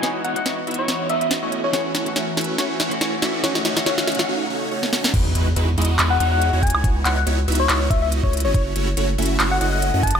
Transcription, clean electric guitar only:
X:1
M:4/4
L:1/16
Q:"Swing 16ths" 1/4=141
K:F#dor
V:1 name="Clean electric guitar"
[E,B,DF]3 [E,B,DF]8- [E,B,DF]3 z2 | [E,A,CF]3 [E,A,CF]4- [E,A,CF] [E,A,CF]3 [E,A,CF]4- [E,A,CF] | [D,A,CF]3 [D,A,CF] [D,A,CF]3 [D,A,CF] z8 | z16 |
z16 | z16 |]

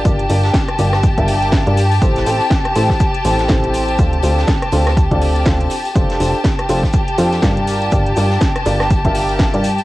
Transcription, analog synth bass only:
X:1
M:4/4
L:1/16
Q:"Swing 16ths" 1/4=122
K:Gdor
V:1 name="Analog synth bass" clef=bass
G,,,2 G,,,2 z2 G,,,3 G,,,4 G,,3 | A,,,2 A,,, z3 A,,, z3 A,,,2 A,,,4 | D,,2 D,,2 z2 D,,3 D,,3 D,,2 z2 | F,,,2 F,,, z3 F,,, z3 F,,2 G,,,4 |
G,,,2 G,,,2 z2 G,,,3 G,,,4 G,,3 |]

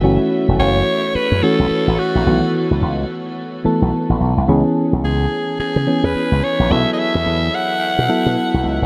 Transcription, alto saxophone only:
X:1
M:4/4
L:1/16
Q:"Swing 16ths" 1/4=108
K:F#dor
V:1 name="Alto saxophone"
z4 c4 B2 A4 F2- | F2 z12 z2 | z4 G4 G3 B3 c2 | e3/2 d/2 e4 f8 z2 |]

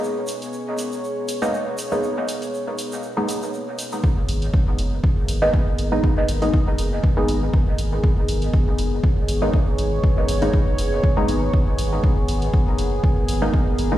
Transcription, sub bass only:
X:1
M:4/4
L:1/8
Q:"Swing 16ths" 1/4=120
K:G#m
V:1 name="Sub bass" clef=bass
z8 | z8 | z G,,, z F,,, z G,,, z G,,, | z G,,, z F,,, z G,,, z G,,, |
z G,,, z F,,, z G,,, z G,,, | z G,,, z F,,, z G,,, z G,,, | z G,,, z F,,, z G,,, z G,,, |]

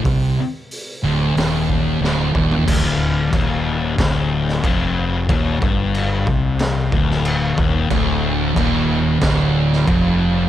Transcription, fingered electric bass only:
X:1
M:4/4
L:1/8
Q:1/4=92
K:C
V:1 name="Fingered electric bass" clef=bass
C,, z2 D,,, _E,,,2 D,,, E,,, | D,,,2 _E,,,2 D,,,2 F,,,2 | _E,,, G,,,2 C,,2 D,,,2 E,,, | D,,,2 _E,,,2 D,,,2 F,,,2 |]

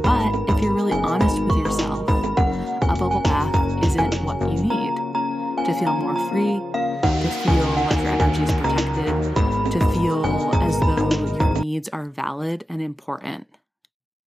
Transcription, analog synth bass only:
X:1
M:4/4
L:1/16
Q:1/4=103
K:Ebm
V:1 name="Analog synth bass" clef=bass
A,,,3 A,,,2 z G,,, z A,,,3 A,,,3 A,,,2 | G,,,2 z F,,,3 G,,,2 G,,,3 F,,,3 G,,,2 | z16 | E,,2 z D,,3 E,,2 E,,3 D,,3 E,,2 |
A,,,3 A,,,2 z G,,, z A,,,3 A,,,3 A,,,2 |]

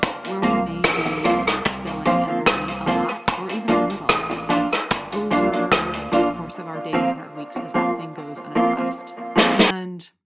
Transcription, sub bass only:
X:1
M:4/4
L:1/16
Q:1/4=74
K:Cdor
V:1 name="Sub bass" clef=bass
z2 C,,2 B,,,2 C,,2 C,,2 B,,, z C,,3 z | z2 G,,,2 A,,,3 z G,,,2 C,, z D,,2 B,,,2 | z16 |]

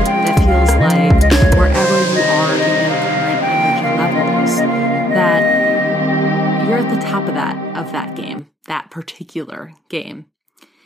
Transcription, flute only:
X:1
M:4/4
L:1/16
Q:1/4=143
K:Cphr
V:1 name="Flute"
g4 f3 e f3 e d4 | c4 e3 d e3 f4- f | g4 f3 e f3 e f4 | e12 z4 |
z16 |]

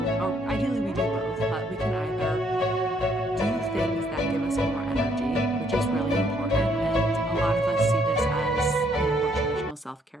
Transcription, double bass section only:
X:1
M:4/4
L:1/8
Q:1/4=75
K:A
V:1 name="Double bass section" clef=bass
A,,, A,,, A,,, A,,, A,,, A,,, A,,, A,,, | G,,, G,,, G,,, G,,, G,,, G,,, G,,, G,,, | A,,, A,,, A,,, A,,, D,, D,, D,, D,, |]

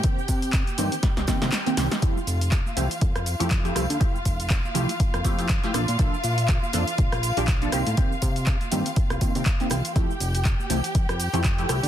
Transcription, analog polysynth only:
X:1
M:4/4
L:1/16
Q:"Swing 16ths" 1/4=121
K:F
V:1 name="Analog polysynth"
[_E,B,CG] z4 z [E,B,CG] z3 [E,B,CG] [E,B,CG] z [E,B,CG] [E,B,CG] z | [F,A,EG] z4 z [F,A,EG] z4 [F,A,EG] z [F,A,EG] [F,A,EG] z | [F,A,EG] z4 z [F,A,EG] z3 [F,A,EG] [F,A,EG] z [F,A,EG] [F,B,DA] z | [F,B,DA] z4 z [F,B,DA] z4 [F,B,DG] z [F,B,DA] [_E,B,CG] z |
[_E,B,CG] z4 z [E,B,CG] z3 [E,B,CF] [E,B,CG] z [E,B,CG] z2 | [F,A,EG] z4 z [F,A,EG] z4 [F,A,EG] z [F,A,EG] [F,A,EG] z |]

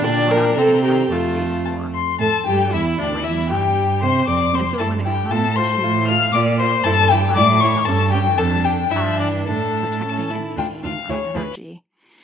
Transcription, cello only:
X:1
M:2/4
L:1/8
Q:1/4=115
K:F
V:1 name="Cello" clef=bass
B,,2 C,2 | F,,3 z | A,, G,, E,, D,, | E,, G,,2 C, |
F,,2 G,,2 | A,,2 A,,2 | [K:Dm] B,,2 G,,2 | A,,2 G,,2 |
F,,2 G,,2 | A,,3 z | D,, D,, D,, D,, |]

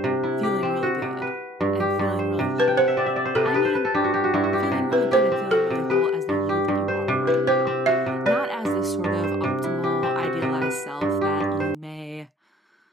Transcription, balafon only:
X:1
M:12/8
L:1/8
Q:3/8=102
K:Clyd
V:1 name="Balafon"
z12 | z B c3 A G4 z2 | z B c2 A2 G4- G z | z B c2 e2 d4- d z |
z12 |]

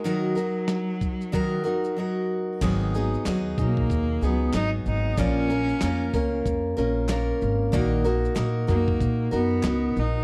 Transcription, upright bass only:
X:1
M:4/4
L:1/8
Q:"Swing 16ths" 1/4=94
K:D#m
V:1 name="Upright bass" clef=bass
z8 | G,,,2 D,, B,,, D,, C,, G,,, G,,, | A,,,2 E,, C,, E,, A,,,2 G,,, | A,,,2 A,, F,, A,, F,, C,, A,,, |]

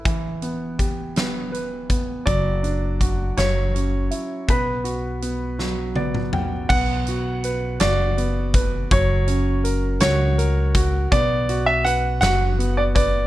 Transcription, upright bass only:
X:1
M:6/8
L:1/8
Q:3/8=54
K:Bm
V:1 name="Upright bass" clef=bass
E,,,6 | F,,,3 F,,,2 z | B,,,6 | B,,,3 F,,,3 |
F,,,3 C,,3 | B,,,3 F,,,3 |]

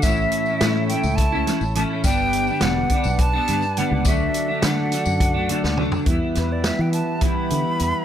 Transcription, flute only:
X:1
M:7/8
L:1/16
Q:1/4=104
K:D
V:1 name="Flute"
e6 g2 a4 a2 | g4 f4 a4 f2 | e4 f8 z2 | [K:Em] z2 B d e g a2 b6 |]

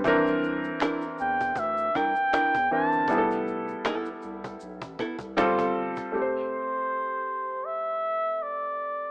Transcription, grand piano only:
X:1
M:4/4
L:1/8
Q:"Swing 16ths" 1/4=79
K:Am
V:1 name="Grand piano"
[E,CD_B]6- [E,CDB] [E,CDB] | [G,B,E^GA]6 [=G,CFA]2 | [A,CGAc]8 |]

